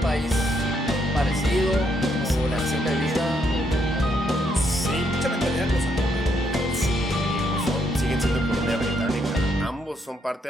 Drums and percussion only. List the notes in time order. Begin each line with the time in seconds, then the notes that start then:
0.02 kick, crash
0.31 kick, cowbell, crash
0.60 crash
0.88 snare, cowbell, crash
1.17 kick, crash
1.45 kick, cowbell, crash
1.73 kick, cowbell, crash
2.02 snare, cowbell, crash
2.30 kick, crash
2.58 cowbell, crash
2.86 cowbell, crash
3.15 snare, cowbell, crash
3.43 kick, crash
3.71 kick, cowbell, crash
3.99 kick, cowbell, crash
4.28 snare, cowbell, crash
4.56 kick, crash
4.85 cowbell, crash
5.13 cowbell, crash
5.41 snare, cowbell, crash
5.69 kick, crash
5.97 kick, cowbell, crash
6.26 kick, cowbell, crash
6.54 snare, cowbell, crash
6.82 kick, crash
7.10 cowbell, crash
7.39 cowbell, crash
7.66 snare, cowbell, crash
7.95 kick, crash
8.23 kick, snare, cowbell
8.52 snare, cowbell
8.67 snare
8.81 snare, cowbell
9.09 snare
9.24 snare
9.36 kick, cowbell, crash